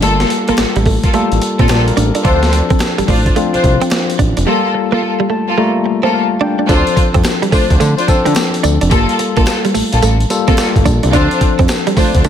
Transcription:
0.02 G1 G3 A3 A#3 F4 A4, closed hi-hat
0.09 A#3
0.20 snare, closed hi-hat
0.30 muted clean electric guitar stroke, closed hi-hat
0.48 A1 A#3 F4 A4, closed hi-hat
0.58 A1, muted clean electric guitar stroke, snare, clap, closed hi-hat
0.76 A1 G3, closed hi-hat
0.86 A3, kick, open hi-hat
1.03 A#3 F4 A4, kick, closed hi-hat
1.13 G3 A3 A#3 F4 A4, closed hi-hat
1.32 A1, closed hi-hat
1.42 muted clean electric guitar stroke, closed hi-hat
1.59 A#1 A#3 C4 F4 A4, kick, closed hi-hat
1.69 A#1 A#4 D5, muted clean electric guitar stroke, snare, clap, closed hi-hat
1.87 G4 A#4, closed hi-hat
1.97 A1 D4, closed hi-hat
2.15 D4 F4 A4, closed hi-hat
2.24 D2 F3 C4 D4 F4 A4 C5, kick, closed hi-hat
2.43 snare, closed hi-hat
2.53 muted clean electric guitar stroke, closed hi-hat
2.70 C4, kick, closed hi-hat
2.80 muted clean electric guitar stroke, snare, clap, closed hi-hat
2.98 A1 G3, closed hi-hat
3.07 A1 A3 D4 F4 C5, kick, open hi-hat
3.26 kick, closed hi-hat
3.35 F3 A3 C4 D4 F4, closed hi-hat
3.53 C2 D4 F4 C5, closed hi-hat
3.64 C2, muted clean electric guitar stroke, kick, closed hi-hat
3.81 C4, closed hi-hat
3.91 muted clean electric guitar stroke, snare, clap, closed hi-hat
4.10 closed hi-hat
4.19 A1 D4, kick, closed hi-hat
4.37 F1 D4, closed hi-hat
4.46 G3 A#3 F4 A4
4.74 muted clean electric guitar stroke
4.92 A#3 F4 A4
5.02 muted clean electric guitar stroke
5.20 G3
5.30 A3 A5
5.48 A#3 F4 A4
5.57 G3 A3 A#3 F4 A#5
5.86 muted clean electric guitar stroke
6.03 A#3 C4 F4 A4 A5
6.13 F5, muted clean electric guitar stroke
6.41 D4 G5
6.59 D4
6.69 D2 F3 C4 D4 F4 A4 C5, kick, closed hi-hat, tambourine
6.87 closed hi-hat
6.96 muted clean electric guitar stroke, kick, closed hi-hat
7.14 F2 C4, kick, closed hi-hat
7.24 muted clean electric guitar stroke, snare, clap, closed hi-hat, tambourine
7.42 G3, closed hi-hat
7.52 D2 A3 D4 F4 C5, kick, open hi-hat, tambourine
7.70 D2, kick, closed hi-hat
7.80 D3 A3, closed hi-hat, tambourine
7.98 D4 F4 C5, closed hi-hat
8.08 D3 F3 C4 D4 A4, muted clean electric guitar stroke, kick, closed hi-hat, tambourine
8.25 D3 C4, closed hi-hat
8.36 muted clean electric guitar stroke, snare, clap, closed hi-hat, tambourine
8.54 closed hi-hat
8.63 D2 D4, closed hi-hat, tambourine
8.81 F1 D4, closed hi-hat
8.91 G1 G3 A#3 F4 A4, kick, closed hi-hat, tambourine
9.09 closed hi-hat
9.19 muted clean electric guitar stroke, closed hi-hat
9.36 A#1 A#3 F4 A4, kick, closed hi-hat
9.47 muted clean electric guitar stroke, snare, clap, closed hi-hat, tambourine
9.65 G3, closed hi-hat
9.74 A#1 A3, open hi-hat, tambourine
9.92 A#1 A#3 F4 A4, closed hi-hat
10.02 A1 A3, closed hi-hat, tambourine
10.20 closed hi-hat
10.30 G3 A#3 F4 A4, muted clean electric guitar stroke, closed hi-hat, tambourine
10.48 A#3 C4 F4 A4, kick, closed hi-hat
10.58 muted clean electric guitar stroke, snare, clap, closed hi-hat, tambourine
10.76 G1, kick, closed hi-hat
10.85 A#1 D4, kick, closed hi-hat, tambourine
11.03 C2 D4, closed hi-hat
11.13 D2 F3 C4 D4 F4 A4 C5, kick, closed hi-hat, tambourine
11.31 closed hi-hat
11.41 muted clean electric guitar stroke, kick, closed hi-hat
11.59 F2 C4, kick, closed hi-hat
11.69 muted clean electric guitar stroke, snare, clap, closed hi-hat, tambourine
11.87 G3, closed hi-hat
11.96 D2 A3 D4 F4 C5, kick, open hi-hat, tambourine
12.15 D2, kick, closed hi-hat
12.24 D3 A3, closed hi-hat, tambourine

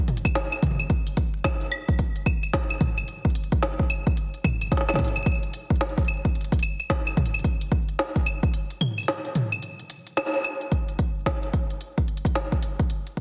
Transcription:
0.08 closed hi-hat, mid tom
0.17 closed hi-hat
0.25 kick, closed hi-hat, claves
0.35 snare, closed hi-hat
0.52 closed hi-hat, claves
0.63 kick, closed hi-hat, mid tom
0.67 mid tom
0.71 mid tom
0.75 mid tom
0.79 closed hi-hat, mid tom, claves
0.82 mid tom
0.85 mid tom
0.87 kick, closed hi-hat, mid tom
1.07 closed hi-hat
1.17 kick, closed hi-hat
1.34 closed hi-hat
1.44 kick, snare, closed hi-hat, claves
1.61 closed hi-hat
1.72 closed hi-hat, claves
1.89 kick, closed hi-hat
1.99 kick, closed hi-hat
2.16 closed hi-hat
2.26 kick, closed hi-hat, claves
2.43 closed hi-hat, claves
2.53 kick, snare, closed hi-hat
2.70 closed hi-hat, claves
2.81 kick, closed hi-hat, mid tom
2.98 closed hi-hat, claves
3.08 closed hi-hat
3.25 kick, closed hi-hat
3.30 closed hi-hat
3.35 closed hi-hat
3.44 closed hi-hat
3.52 kick, closed hi-hat
3.63 snare, closed hi-hat
3.79 kick, closed hi-hat
3.90 closed hi-hat, claves
4.07 kick, closed hi-hat
4.17 closed hi-hat
4.34 closed hi-hat
4.44 kick, mid tom, claves
4.61 closed hi-hat, claves
4.72 kick, snare, closed hi-hat
4.77 snare
4.81 snare
4.89 snare, closed hi-hat, claves
4.94 snare, mid tom
4.99 kick, closed hi-hat
5.04 closed hi-hat
5.08 closed hi-hat
5.16 closed hi-hat, claves
5.23 kick, closed hi-hat, claves
5.26 claves
5.32 claves
5.35 claves
5.43 closed hi-hat
5.54 closed hi-hat
5.70 kick, closed hi-hat
5.76 closed hi-hat
5.81 snare, closed hi-hat, claves
5.89 closed hi-hat
5.98 kick, closed hi-hat
6.05 closed hi-hat
6.08 closed hi-hat, claves
6.14 closed hi-hat
6.17 closed hi-hat
6.25 kick, closed hi-hat
6.35 closed hi-hat
6.41 closed hi-hat
6.44 closed hi-hat
6.52 kick, closed hi-hat
6.59 closed hi-hat
6.63 closed hi-hat, claves
6.80 closed hi-hat, claves
6.90 kick, snare, closed hi-hat
7.07 closed hi-hat, claves
7.17 kick, closed hi-hat, mid tom
7.26 closed hi-hat
7.34 closed hi-hat, claves
7.39 closed hi-hat
7.44 kick, closed hi-hat
7.61 closed hi-hat
7.72 kick, closed hi-hat
7.89 closed hi-hat
7.99 snare, closed hi-hat
8.16 kick, closed hi-hat
8.26 closed hi-hat, claves
8.43 kick, closed hi-hat
8.54 closed hi-hat
8.71 closed hi-hat
8.81 closed hi-hat, mid tom, claves
8.98 closed hi-hat, claves
9.00 closed hi-hat
9.03 closed hi-hat
9.06 snare, closed hi-hat
9.08 closed hi-hat
9.17 closed hi-hat
9.21 closed hi-hat
9.25 closed hi-hat
9.35 closed hi-hat, mid tom
9.52 closed hi-hat, claves
9.63 closed hi-hat
9.80 closed hi-hat
9.90 closed hi-hat
10.07 closed hi-hat
10.17 snare, closed hi-hat, claves
10.34 closed hi-hat
10.44 closed hi-hat, claves
10.61 closed hi-hat
10.72 kick, closed hi-hat
10.89 closed hi-hat
10.99 kick, closed hi-hat
11.26 kick, snare, closed hi-hat
11.43 closed hi-hat
11.53 kick, closed hi-hat
11.70 closed hi-hat
11.81 closed hi-hat
11.98 kick, closed hi-hat
12.08 closed hi-hat
12.17 closed hi-hat
12.25 kick, closed hi-hat
12.35 snare, closed hi-hat
12.52 kick, closed hi-hat
12.63 closed hi-hat
12.79 kick, closed hi-hat
12.90 closed hi-hat
13.07 closed hi-hat
13.17 kick, closed hi-hat

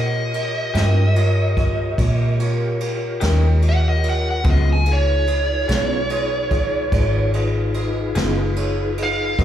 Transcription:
Already playing: A#2 F4 G4 A#4 C#5 D#5
0.34 F4 G4 A#4 C#5, ride
0.74 G2 D#3 A#3 C#4 F4 G4 A#4 D#5, snare, ride
1.16 F4 G4 A#4 C#5, ride
1.57 F4 G4 A#4 C#5, kick, ride
1.98 A#2 F4 G4 A#4 C#5, kick, ride
2.40 F4 G4 A#4 C#5, ride
2.80 F4 G4 A#4 C#5, ride
3.20 D#2 D#3 A#3 C#4 F4 G4 A#4 D#5, snare, ride
3.62 F4 G4 A#4 D#5, ride
3.69 F#5
3.89 D#5
4.03 F4 G4 A#4 D#5, ride
4.09 F#5
4.31 F#5
4.44 C#2 C#3 F#3 A3 B3 C4 F4 G#4 B4 D#5, kick, ride
4.51 D#5
4.73 G#5
4.86 D#4 F4 G#4 B4 F5, ride
4.93 C#5
5.27 F4 G#4 B4 D#5, ride
5.68 B1 C#3 B3 F4 G#4 B4 C#5, snare, ride
6.10 F4 G#4 B4 D#5, ride
6.51 F4 G#4 B4 D#5, kick, ride
6.92 G#1 F4 G#4 B4 D#5, kick, ride
7.34 F4 G#4 B4 D#5, ride
7.74 F4 G#4 B4 D#5, ride
8.15 F#1 C#3 B3 F4 G#4 B4 D#5, snare, ride
8.56 F4 G#4 B4 C#5, ride
8.98 F4 G#4 B4 D#5, ride
9.03 F5
9.38 G#1 G#2 F#3 C4 D#4 F#4 A#4 C5 D#5, kick, ride

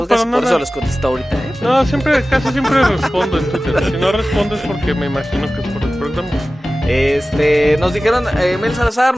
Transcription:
0.35 F5
0.82 F1 F2 C3 C#5, kick, snare, ride
1.14 F1 D#5, snare, ride
1.31 A1 F2 D3 C#5, kick, snare, ride
1.63 F2 D3 C5, snare, ride
1.82 C2 F2 C3 C5, kick, snare, ride
2.14 C2, snare, ride
2.32 C2 F2 D3, kick, snare, ride
2.64 C2 F2 D3 A4, snare, ride
2.82 D#2 F2 C3 G#4, kick, snare, ride
3.15 D#2 A4, snare, ride
3.32 C2 F2 D3, kick, snare, ride
3.64 C2 F2 D3, snare, ride
3.81 C2 F2 C3, kick, snare, ride
4.14 C2, snare, ride
4.32 A1 F2 D3 F5, kick, snare, ride
4.63 A1 F2 D3, snare, ride
4.82 A#1 A#2 F3 C#5, kick, snare, ride
5.13 A#1 D5, snare, ride
5.32 D2 A#2 G3, kick, snare, ride
5.64 A#2 G3 C#5, snare, ride
5.82 D#2 D#3 A#3 A#4, kick, snare, ride
6.13 A#2 C#5, snare, ride
6.32 A#2 D#3 C4 D#5, kick, snare, ride
6.64 A#2 D#3 C4 F5, snare, ride
6.82 F1 F2 C3 D#5, kick, snare, ride
7.13 D#2, snare, ride
7.32 C2 F2 D3, kick, snare, ride
7.63 C2 F2 D3, snare, ride
7.82 C2 F2 C3, kick, snare
7.97 D5
8.02 snare
8.15 C2
8.32 A1 F2 D3, kick, snare
8.36 C#5
8.52 snare
8.64 A1 F2 D3
8.68 snare
8.83 A#1, kick, crash

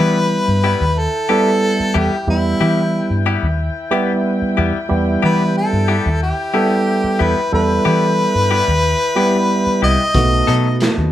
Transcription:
Already playing: G3 B3 E4 G4 B4 G5
0.00 E3 G3 B3 E4
0.48 G2
0.64 G3 B3 E4 G4
0.81 D#2
0.98 A4
1.29 G3 B3 E4 G4 A4
1.80 muted fingered electric bass stroke
1.94 E2 G3 B3 E4 G4
2.27 E2 G3 B3 E4 G4
2.61 E3 G3 B3 E4 G4
3.10 G2
3.26 G3 B3 E4 G4
3.43 D#2
3.91 G3 B3 E4 G4
4.42 muted fingered electric bass stroke
4.57 E2 G3 B3 E4 G4
4.89 E2 G3 B3 E4 G4
5.22 E3 G3 B3 E4 G4 B4
5.57 A4
5.73 G2
5.88 G3 B3 E4 G4
6.06 D#2
6.23 G4
6.54 G3 B3 E4 G4 A4
7.04 muted fingered electric bass stroke
7.19 E2 G3 B3 E4 G4 B4
7.52 E2 G3 B3 E4 A4 B4
7.85 E3 G3 B3 E4 G4
8.35 G2
8.51 G3 B3 E4 G4
8.68 D#2
9.15 G3 B3 E4 G4
9.66 muted fingered electric bass stroke
9.82 C2 G3 B3 E4 G4 D#5
10.15 B1 A3 B3 D#4 F#4 D#5 A5, kick, closed hi-hat
10.47 B2 F#3 B3 D#4 A4, closed hi-hat
10.80 snare, closed hi-hat
10.98 D#2

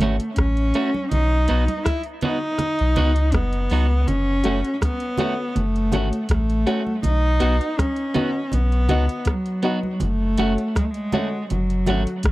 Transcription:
Already playing: A3
0.00 G#1 A3 C#4 F#4, closed hi-hat, low conga
0.20 closed hi-hat
0.36 A1 C#4, kick, cross-stick, closed hi-hat, high conga
0.57 closed hi-hat
0.74 A3 C#4 F#4, closed hi-hat
0.94 high conga
1.11 B1 D#4, closed hi-hat, low conga
1.48 B1 B3 D#4 F#4, closed hi-hat
1.68 closed hi-hat, high conga
1.84 E4, kick, cross-stick, closed hi-hat, high conga
2.03 closed hi-hat
2.21 B3 D#4 F#4, closed hi-hat, high conga, low conga
2.58 cross-stick, closed hi-hat, low conga
2.79 B1, closed hi-hat
2.96 C#2 B3 D#4 F#4, closed hi-hat, low conga
3.16 closed hi-hat
3.32 F#1 B3, kick, cross-stick, closed hi-hat, high conga
3.53 closed hi-hat
3.70 C#2 B3 D#4 F#4, open hi-hat, high conga
4.08 F#1 C#4, closed hi-hat, low conga
4.44 F#1 A3 C#4 F#4 A4 C#5 F#5, closed hi-hat
4.64 closed hi-hat
4.73 C#4
4.81 B3, kick, cross-stick, closed hi-hat, high conga
5.00 closed hi-hat
5.18 A3 C#4 F#4 A4 C#5 F#5, closed hi-hat, low conga
5.55 F#1 A3, closed hi-hat, low conga
5.76 closed hi-hat
5.92 G#1 A3 C#4 F#4 A4 C#5 F#5, closed hi-hat, low conga
6.13 closed hi-hat
6.29 A1 A3, kick, cross-stick, closed hi-hat, high conga
6.50 closed hi-hat
6.66 A3 C#4 F#4 A4 C#5 F#5, closed hi-hat
6.87 high conga
7.03 B1 D#4, closed hi-hat, low conga
7.40 B1 B3 D#4 F#4 B4 D#5 F#5, closed hi-hat
7.61 closed hi-hat
7.78 C#4, kick, cross-stick, closed hi-hat, high conga
7.96 closed hi-hat
8.14 B3 D#4 F#4 B4 D#5 F#5, closed hi-hat, low conga
8.52 B1 B3, closed hi-hat, low conga
8.72 closed hi-hat
8.89 C#2 B3 D#4 F#4 B4 D#5 F#5, closed hi-hat, low conga
9.09 closed hi-hat
9.25 kick, cross-stick, closed hi-hat, high conga
9.29 F#3
9.46 closed hi-hat
9.63 B3 D#4 F#4 B4 D#5 F#5, closed hi-hat
9.83 high conga
10.00 F#1 A3, closed hi-hat, low conga
10.37 F#1 A3 C#4 F#4 A4 C#5 F#5, closed hi-hat
10.58 closed hi-hat
10.75 G#3, kick, cross-stick, closed hi-hat, high conga
10.85 A3
10.91 G#3, closed hi-hat
11.12 A3 C#4 F#4 A4 C#5 F#5, closed hi-hat, low conga
11.50 F#1 F#3, closed hi-hat, low conga
11.70 closed hi-hat
11.86 G#1 A3 C#4 F#4 A4 C#5 F#5, closed hi-hat, low conga
12.07 closed hi-hat
12.23 A1 A3, kick, cross-stick, closed hi-hat, high conga

